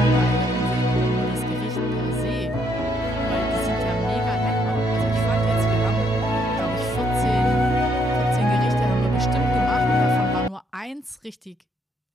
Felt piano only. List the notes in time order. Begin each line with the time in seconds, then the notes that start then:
Already playing: B1 B2 A3 B3 D#4 F#4 G#5 B5
0.15 B1 B2 F#5
0.95 A3 D#4 F#4
1.76 A3 D#4 F#4
2.54 A1
2.79 E2
3.03 B3
3.28 E4
3.53 A4
3.78 B4
4.02 E5
4.26 B4
4.51 A4
4.76 A1
5.00 E2
5.25 B3
5.50 E4
5.74 A4
5.99 B4
6.23 E5
6.48 B4
6.73 A4
6.97 B1
7.22 F#2
7.46 B3
7.70 D#4
7.93 C#5
8.16 B4
8.41 D#5
8.64 B4
8.89 C#5
9.13 B1
9.36 F#2
9.62 B3
9.86 D#4
10.12 C#5
10.37 B4